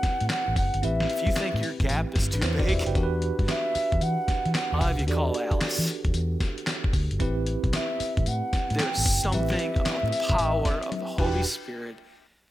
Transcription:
Already playing: tine electric piano C4 E4 G4 B4, ocarina F#5
0.03 muted fingered electric bass stroke, kick, snare, closed hi-hat, tambourine
0.20 fingered electric bass A2, closed hi-hat
0.30 ocarina F#5, snare, clap, closed hi-hat, tambourine
0.48 fingered electric bass A1
0.56 fingered electric bass F#1, ocarina F#5, kick, open hi-hat, tambourine
0.74 fingered electric bass G1, closed hi-hat
0.82 fingered electric bass A1, tine electric piano C4 E4 G4 B4, ocarina E5, closed hi-hat, tambourine
1.00 snare
1.10 closed hi-hat
1.27 muted fingered electric bass stroke, kick, closed hi-hat
1.36 muted fingered electric bass stroke, snare, clap, closed hi-hat, tambourine
1.54 fingered electric bass A2
1.63 open hi-hat, tambourine
1.80 fingered electric bass A1, kick, closed hi-hat
1.89 fingered electric bass A1, closed hi-hat, tambourine
2.16 fingered electric bass G1, kick, snare, closed hi-hat, tambourine
2.33 fingered electric bass A1, tine electric piano D4 B4, closed hi-hat
2.42 fingered electric bass E2, tine electric piano E4 C5, snare, clap, closed hi-hat, tambourine
2.60 tine electric piano F#4 D5, kick
2.69 fingered electric bass E1, tine electric piano G4 E5, kick, open hi-hat, tambourine
2.86 fingered electric bass F#1, tine electric piano B4 G5, closed hi-hat
2.95 fingered electric bass E2, tine electric piano D4 F#4 G4 A#4, kick, closed hi-hat, tambourine
3.03 tine electric piano B4
3.22 closed hi-hat
3.39 fingered electric bass G2, kick, closed hi-hat
3.48 ocarina E5, snare, clap, closed hi-hat, tambourine
3.75 muted fingered electric bass stroke, open hi-hat, tambourine
3.92 fingered electric bass E2, kick, closed hi-hat
4.01 fingered electric bass E3, ocarina F#5, closed hi-hat, tambourine
4.28 muted fingered electric bass stroke, kick, snare, closed hi-hat, tambourine
4.45 fingered electric bass E3, closed hi-hat
4.55 ocarina F#5, snare, clap, closed hi-hat, tambourine
4.72 fingered electric bass E2
4.81 fingered electric bass C2, kick, open hi-hat, tambourine
4.98 fingered electric bass D2, closed hi-hat
5.07 fingered electric bass E2, tine electric piano D4 F#4 G4 A4, ocarina D5, closed hi-hat, tambourine
5.34 closed hi-hat
5.51 muted fingered electric bass stroke, kick, closed hi-hat
5.61 muted fingered electric bass stroke, snare, clap, closed hi-hat, tambourine
5.79 fingered electric bass E3
5.88 open hi-hat, tambourine
6.05 fingered electric bass E2, kick, closed hi-hat
6.14 fingered electric bass E2, closed hi-hat, tambourine
6.40 kick, snare, closed hi-hat, tambourine
6.58 closed hi-hat
6.67 snare, clap, closed hi-hat, tambourine
6.84 kick
6.93 fingered electric bass D2, kick, open hi-hat, tambourine
7.11 fingered electric bass G1, closed hi-hat
7.19 fingered electric bass A1, tine electric piano C4 E4 G4 B4, kick, closed hi-hat, tambourine
7.46 closed hi-hat
7.64 fingered electric bass B1, kick, closed hi-hat
7.73 ocarina E5, snare, clap, closed hi-hat, tambourine
8.00 muted fingered electric bass stroke, open hi-hat, tambourine
8.17 fingered electric bass A1, kick, closed hi-hat
8.26 fingered electric bass A2, ocarina F#5, closed hi-hat, tambourine
8.53 muted fingered electric bass stroke, kick, snare, closed hi-hat, tambourine
8.70 fingered electric bass A2, closed hi-hat
8.79 ocarina G5, snare, clap, closed hi-hat, tambourine
8.97 fingered electric bass A1
9.06 fingered electric bass F#1, kick, open hi-hat, tambourine
9.24 fingered electric bass G1, closed hi-hat
9.32 fingered electric bass A1, tine electric piano C4 E4 G4 B4, ocarina E5, closed hi-hat, tambourine
9.50 snare
9.59 closed hi-hat
9.76 muted fingered electric bass stroke, kick, closed hi-hat
9.85 muted fingered electric bass stroke, snare, clap, closed hi-hat, tambourine
10.03 fingered electric bass A2
10.12 open hi-hat, tambourine
10.29 fingered electric bass A1, kick, closed hi-hat
10.38 fingered electric bass A1, closed hi-hat, tambourine
10.65 kick, snare, closed hi-hat, tambourine
10.83 closed hi-hat
10.92 closed hi-hat, high tom
11.18 fingered electric bass E1, tine electric piano D4 F#4 G4 B4, ocarina G5, kick, crash

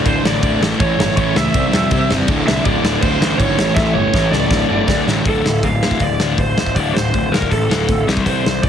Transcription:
0.06 picked electric bass D1, distorted electric guitar D2 A2 D3, lead electric guitar C5, kick, crash
0.24 picked electric bass A1, distorted electric guitar D2 A2 D3, lead electric guitar D5, snare
0.42 picked electric bass D1, distorted electric guitar D2 A2 D3, kick, crash
0.61 picked electric bass A1, distorted electric guitar A2 E3 A3, snare
0.80 picked electric bass A1, distorted electric guitar A2 E3 A3, lead electric guitar C#5, kick, crash
0.98 picked electric bass G1, distorted electric guitar A2 E3 A3, snare
1.17 picked electric bass A1, distorted electric guitar A2 E3 A3, lead electric guitar C#5, kick, crash
1.35 picked electric bass C#2, distorted electric guitar A2 E3 A3, lead electric guitar E5, snare
1.54 picked electric bass C2, distorted electric guitar C3 G3 C4, kick, crash
1.73 picked electric bass F2, distorted electric guitar C3 G3 C4, snare
1.91 picked electric bass C3, distorted electric guitar C3 G3 C4, kick, crash
2.10 picked electric bass G1, distorted electric guitar C3 G3 C4, snare
2.28 picked electric bass D1, distorted electric guitar D2 A2 D3, kick, crash
2.46 picked electric bass C2, distorted electric guitar D2 A2 D3, lead electric guitar E5, snare
2.65 picked electric bass D1, distorted electric guitar D2 A2 D3, lead electric guitar D5, kick, crash
2.83 picked electric bass D1, distorted electric guitar D2 A2 D3, snare
3.01 picked electric bass D1, distorted electric guitar D2 A2 D3, lead electric guitar C5, kick, crash
3.21 picked electric bass A1, distorted electric guitar D2 A2 D3, snare
3.38 picked electric bass G#1, distorted electric guitar D2 A2 D3, lead electric guitar C#5, kick, crash
3.58 picked electric bass A1, distorted electric guitar A2 E3 A3, snare
3.75 picked electric bass A1, distorted electric guitar A2 E3 A3, lead electric guitar E5, kick, snare
3.94 picked electric bass G1, distorted electric guitar A2 E3 A3, lead electric guitar C#5
4.13 picked electric bass A1, distorted electric guitar A2 E3 A3, kick, snare
4.32 picked electric bass C#2, distorted electric guitar A2 E3 A3, lead electric guitar D5, snare
4.50 picked electric bass D1, distorted electric guitar D2 A2 D3, kick, snare
4.69 picked electric bass G1, distorted electric guitar D2 A2 D3
4.88 picked electric bass D2, distorted electric guitar D2 A2 D3, kick, snare
5.07 picked electric bass A1, distorted electric guitar D2 A2 D3, snare
5.26 picked electric bass D1, distorted electric guitar D2 A2 D3, lead electric guitar A4, kick, open hi-hat
5.44 picked electric bass D1, distorted electric guitar D2 A2, snare
5.63 picked electric bass D1, distorted electric guitar D2 A2, lead electric guitar F5, kick, open hi-hat
5.82 distorted electric guitar D2 A2 D3, snare
5.91 kick
6.00 picked electric bass D1, distorted electric guitar D2 A2, lead electric guitar D5, kick, open hi-hat
6.20 picked electric bass D1, distorted electric guitar D2 A2 D3, snare
6.38 picked electric bass D1, distorted electric guitar D2 A2, lead electric guitar C5, kick, open hi-hat
6.57 picked electric bass D1, distorted electric guitar D2 A2, snare
6.66 kick
6.76 picked electric bass D1, distorted electric guitar D2 A2 D3, lead electric guitar D5, kick, open hi-hat
6.94 picked electric bass D1, distorted electric guitar D2 A2, lead electric guitar C5, snare
7.14 picked electric bass D1, distorted electric guitar D2 A2, kick, open hi-hat
7.32 picked electric bass D1, distorted electric guitar D2 A2 D3, lead electric guitar A#4, snare
7.42 kick
7.51 picked electric bass A1, distorted electric guitar D2 A2, lead electric guitar A4, kick, open hi-hat
7.69 picked electric bass D1, distorted electric guitar D2 A2 D3, snare
7.88 picked electric bass D1, distorted electric guitar D2 A2, kick, open hi-hat
8.07 picked electric bass C2, distorted electric guitar C3 G3 C4, snare
8.17 kick
8.26 picked electric bass C2, distorted electric guitar C3 G3 C4, lead electric guitar C5, kick, open hi-hat
8.44 picked electric bass C2, distorted electric guitar C3 G3, snare
8.63 picked electric bass C2, distorted electric guitar C3 G3, lead electric guitar D5, kick, open hi-hat

